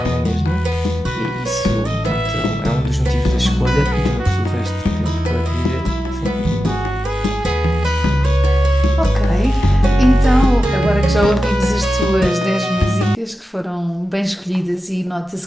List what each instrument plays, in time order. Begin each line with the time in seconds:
Already playing: cuban tres B3, trumpet D#5
0.05 upright bass E2, high bongo, low bongo, high conga, short guiro
0.25 cuban tres F#4, high bongo, high conga, short guiro
0.46 trumpet B4, high bongo, long guiro
0.65 cuban tres B3, high conga
0.85 high bongo, high conga, short guiro
1.05 upright bass B1, cuban tres F#4, trumpet B4, high conga, short guiro
1.25 high bongo, high conga, long guiro
1.45 cuban tres B4, trumpet C#5, high conga
1.65 upright bass A1, high bongo, low bongo, high conga, short guiro
1.85 cuban tres A4, trumpet D#5, short guiro
2.05 cuban tres B3, trumpet E5, high bongo, high conga, long guiro
2.25 cuban tres E4, high conga
2.45 high bongo, high conga, short guiro
2.65 upright bass C#2, cuban tres A4, high bongo, high conga, short guiro
2.85 high bongo, high conga, long guiro
3.05 cuban tres B3, high bongo, high conga
3.25 upright bass B1, high bongo, low bongo, high conga, short guiro
3.45 cuban tres F#4, high bongo, high conga, short guiro
3.65 trumpet B4, high bongo, high conga, long guiro
3.86 cuban tres B3
3.93 trumpet G#4
4.05 high bongo, high conga, short guiro
4.19 trumpet F#4
4.25 upright bass F#2, cuban tres F#4, high conga, short guiro
4.45 trumpet D#4, high bongo, high conga, long guiro
4.65 cuban tres B4, high conga
4.85 upright bass E2, high bongo, low bongo, high conga, short guiro
5.06 cuban tres E4, short guiro
5.25 cuban tres B3, trumpet E4, high bongo, high conga, long guiro
5.45 cuban tres D#5, high conga
5.65 high bongo, high conga, short guiro
5.85 upright bass B1, cuban tres E4, high bongo, high conga, short guiro
6.05 high bongo, high conga, long guiro
6.25 cuban tres B3, high bongo, high conga
6.39 low bongo
6.45 upright bass G#1, low conga, short guiro
6.52 low bongo
6.65 trumpet F#4, cuban tres G#4, low bongo, low conga, short guiro
6.85 high bongo, high conga, long guiro
7.05 trumpet G#4, cuban tres B4, high conga
7.24 cuban tres G#4, high bongo, high conga, short guiro
7.44 upright bass D#2, cuban tres B3, trumpet G#4, high conga, short guiro
7.64 high bongo, high conga, low conga, long guiro
7.84 cuban tres D#4, trumpet B4, high conga
8.04 upright bass C#2, high bongo, low bongo, high conga, short guiro
8.24 cuban tres B4, trumpet C#5, high conga, short guiro
8.44 cuban tres B3, high bongo, high conga, long guiro
8.64 cuban tres E4, high conga
8.84 high bongo, high conga, short guiro
9.03 upright bass G#1, cuban tres B4, high bongo, high conga, short guiro
9.23 high bongo, high conga, long guiro
9.44 cuban tres G#4, high bongo, high conga
9.63 upright bass F#1, high bongo, low bongo, high conga, short guiro
9.83 cuban tres C#4, trumpet F#4, high bongo, high conga, short guiro
10.03 high bongo, high conga, long guiro
10.23 trumpet G#4, cuban tres A#4, high conga
10.43 cuban tres E4, high bongo, high conga, short guiro
10.63 upright bass C#2, cuban tres A#3, trumpet G#4, high conga, short guiro
10.83 high bongo, high conga, low conga, long guiro
11.03 cuban tres C#4, high conga, low conga
11.22 upright bass B1, trumpet A#4, high bongo, low bongo, high conga, short guiro
11.43 cuban tres B4, trumpet B4, high conga, short guiro
11.62 cuban tres B3, high bongo, high conga, long guiro
11.82 cuban tres D#4, trumpet C#5, high conga
12.02 high bongo, high conga, short guiro
12.21 upright bass B2, cuban tres B4, trumpet D#5, high bongo, high conga, short guiro
12.41 high bongo, high conga, long guiro
12.61 cuban tres F#4, high bongo, high conga
12.81 upright bass G#2, high bongo, low bongo, high conga, short guiro
13.01 cuban tres D#4, trumpet F#4, high bongo, high conga, short guiro